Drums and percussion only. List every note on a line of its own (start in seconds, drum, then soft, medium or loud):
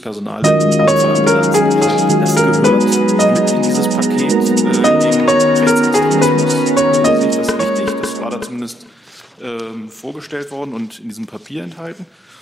0.44 shaker medium
0.60 shaker soft
0.72 shaker medium
0.88 shaker medium
1.00 shaker medium
1.16 shaker medium
1.27 shaker medium
1.43 shaker soft
1.55 shaker medium
1.71 shaker soft
1.82 shaker medium
1.98 shaker medium
2.10 shaker medium
2.26 shaker medium
2.37 shaker medium
2.53 shaker soft
2.65 shaker medium
2.81 shaker soft
2.92 shaker medium
3.08 shaker medium
3.20 shaker medium
3.35 shaker medium
3.48 shaker medium
3.63 shaker medium
3.75 shaker medium
3.91 shaker soft
4.02 shaker medium
4.18 shaker soft
4.30 shaker medium
4.46 shaker medium
4.57 shaker medium
4.73 shaker soft
4.85 shaker medium
5.01 shaker soft
5.12 shaker medium
5.29 shaker medium
5.40 shaker medium
5.56 shaker medium
5.68 shaker medium
5.83 shaker medium
5.95 shaker medium
6.11 shaker soft
6.22 shaker medium
6.38 shaker soft
6.50 shaker medium
6.66 shaker medium
6.77 shaker medium
6.94 shaker soft
7.05 shaker medium
7.21 shaker soft
7.32 shaker medium
7.49 cross-stick medium
7.49 shaker medium
7.60 shaker medium
7.76 shaker medium
7.88 cross-stick medium
7.88 shaker medium
8.03 cross-stick medium
8.03 shaker medium
8.15 shaker medium
8.31 shaker soft
8.42 cross-stick medium
8.42 shaker medium
8.58 shaker medium
8.70 shaker medium
8.86 cross-stick medium
8.86 shaker medium
8.98 shaker medium
9.14 shaker soft